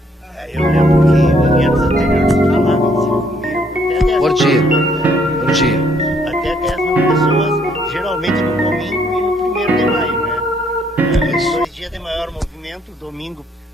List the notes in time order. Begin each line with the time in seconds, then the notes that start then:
0.54 D#2 D#3
0.59 F#3 C#4 F#4
0.65 F4
0.81 A#4
1.13 C#5
1.22 C#2 C#3 F3 B3
1.27 D#4
1.45 B4
1.72 G#4
1.79 A#4
1.86 F#2 C#3
1.91 G#3 A#3 G#4
1.96 F5
2.12 F#4
2.56 A#2 G#3 D4 F4 F#4
3.44 D#4
3.54 F4
3.76 F#4
4.39 D#3 F#3 C#4 F4 G#4
4.51 F#4
4.71 A#4
5.04 D#3 F#3 C#4 F4
5.48 D#3 F#3 C#4 F4
6.00 D#4
6.33 F4
6.78 F#4
6.96 D#3 F#3 C#4 F4
7.10 A#4
7.31 G#4
7.64 F#4
7.75 A#4
8.27 G#2 F#3 B3 D#4
8.59 D#4
8.72 F4
8.92 F#4
9.55 G#4
9.68 G#2 F#3 B3 D#4 F#4
9.88 A#4
10.98 D#3 F#3 C#4 F4
11.22 D#4
11.33 F4